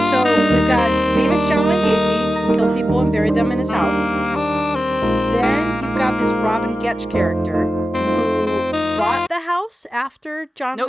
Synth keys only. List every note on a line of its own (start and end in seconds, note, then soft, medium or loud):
0.00 0.47 G2 medium
0.00 0.36 G3 medium
0.00 0.37 A#3 medium
0.00 0.37 D4 medium
0.00 0.37 A#4 loud
0.36 0.48 G3 medium
0.36 0.49 A#3 medium
0.36 0.50 D4 medium
0.36 0.49 A#4 medium
0.50 2.58 D#2 medium
0.50 2.59 D#3 medium
0.50 1.08 G3 medium
0.50 1.09 A#3 medium
0.50 1.09 D#4 medium
0.50 1.09 A#4 medium
1.15 1.51 G3 medium
1.15 1.51 A#3 medium
1.15 1.52 D#4 medium
1.15 1.52 A#4 medium
1.56 1.80 G3 medium
1.56 1.80 A#3 medium
1.56 1.80 D#4 medium
1.56 1.80 A#4 medium
1.82 2.41 G3 medium
1.82 2.42 A#3 medium
1.82 2.42 D#4 medium
1.82 1.90 A4 medium
1.90 2.45 A#4 medium
2.36 2.61 A#5 medium
2.48 2.84 G3 medium
2.48 2.84 A#3 medium
2.48 2.84 D#4 medium
2.48 2.85 A#4 medium
2.62 2.87 F5 medium
2.88 4.97 D#2 medium
2.88 4.97 D#3 medium
2.88 3.24 G3 medium
2.88 3.24 D4 medium
2.88 3.24 D#4 medium
2.88 3.24 A#4 medium
3.28 3.75 G3 medium
3.28 3.76 D4 medium
3.28 3.76 D#4 medium
3.28 3.76 C5 medium
3.82 4.76 G3 medium
3.82 4.76 D4 medium
3.82 4.76 G4 medium
3.82 4.76 A#4 medium
5.02 7.10 A#1 medium
5.02 7.10 A#2 medium
5.02 5.37 G#3 medium
5.02 5.37 D#4 medium
5.02 5.37 F4 medium
5.02 5.37 A#4 medium
5.42 5.88 G#3 medium
5.42 5.88 D#4 medium
5.42 5.89 F4 medium
5.42 5.89 G#4 medium
5.94 6.18 G#3 medium
5.94 6.18 D#4 medium
5.94 6.18 F4 medium
5.94 6.19 C5 medium
6.21 7.03 G#3 medium
6.21 7.03 D#4 medium
6.21 7.03 F4 medium
6.21 7.04 A#4 medium
7.13 9.22 F2 medium
7.13 7.49 A3 medium
7.13 7.49 D#4 medium
7.13 7.49 F4 medium
7.13 7.49 C5 medium
7.53 8.00 A3 medium
7.53 8.00 D#4 medium
7.53 8.01 F4 medium
7.53 8.01 C5 medium
8.06 9.00 A3 medium
8.06 9.01 D#4 medium
8.06 9.01 F4 medium
8.06 9.01 C5 medium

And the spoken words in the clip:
So we've got famous John Wayne Gacy who killed mm-hmm. people and buried them in his house. Then you've got this Robin Gecht character mm-hmm. who bought the house after John Nope.